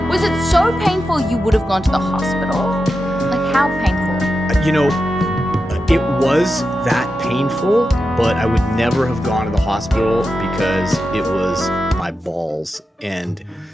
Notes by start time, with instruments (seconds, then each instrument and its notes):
Already playing: grand piano E1 E2, tenor saxophone E4
0.18 grand piano E3, snare, closed hi-hat
0.51 grand piano B3, kick, closed hi-hat
0.85 grand piano E3, snare, closed hi-hat
1.18 grand piano G3 E5, closed hi-hat
1.52 grand piano E3 G5, kick, closed hi-hat
1.85 grand piano F#1 F#2, tenor saxophone C#4, kick, closed hi-hat
2.19 grand piano A#3, tenor saxophone D#4, closed hi-hat
2.52 grand piano F#2, tenor saxophone C#4, snare, closed hi-hat
2.86 grand piano A#3, tenor saxophone C#4, snare, closed hi-hat
3.20 grand piano C#3, closed hi-hat
3.53 grand piano A#3, tenor saxophone D#4, closed hi-hat
3.86 grand piano F#1 F#2, kick, closed hi-hat
4.20 grand piano F#3, tenor saxophone D#4, snare, closed hi-hat
4.54 grand piano A#3, tenor saxophone D#4, kick, closed hi-hat
4.88 grand piano F#3, tenor saxophone F#4, snare
5.21 grand piano A#3, high tom
5.37 mid tom
5.54 grand piano F#3, mid tom
5.71 floor tom
5.88 grand piano B1 B2, tenor saxophone C#4, kick, closed hi-hat
6.21 grand piano B3, tenor saxophone D#4, closed hi-hat
6.56 grand piano B2, tenor saxophone C#4, closed hi-hat
6.90 grand piano B3, tenor saxophone C#4, snare, closed hi-hat
7.23 grand piano F#3, closed hi-hat
7.57 grand piano B3, closed hi-hat
7.90 grand piano E1 E2, tenor saxophone B3, kick, closed hi-hat
8.24 grand piano E3, closed hi-hat
8.57 grand piano G3, kick, closed hi-hat
8.91 grand piano E3, snare, closed hi-hat
9.24 grand piano G3 G5, closed hi-hat
9.57 grand piano E3 E5, kick, closed hi-hat
9.91 grand piano F#1 F#2, tenor saxophone C#4, kick, closed hi-hat
10.24 grand piano F#3, tenor saxophone E4, closed hi-hat
10.58 grand piano A#3, tenor saxophone D#4, snare, closed hi-hat
10.91 grand piano F#3, tenor saxophone C#4, snare, closed hi-hat
11.24 grand piano A#3, closed hi-hat
11.58 grand piano F#3, tenor saxophone E4, closed hi-hat
11.91 grand piano F#1 F#2, tenor saxophone F#4, kick, closed hi-hat